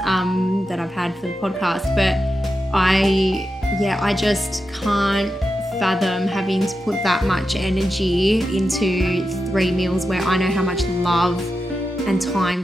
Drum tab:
RD |------|x-x-xx|x-x-xx|x-x-xx|
SD |------|--o-o-|--o-o-|--o-o-|
BD |------|o-----|o-----|o-----|

RD |x-x-xx|x-x-xx|x-x-xx|
SD |--o-o-|--o-o-|--o-o-|
BD |o-----|o-----|o-----|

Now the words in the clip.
um, that i've had for the podcast but i yeah i just can't fathom having to put that much energy into three meals where i know how much love and time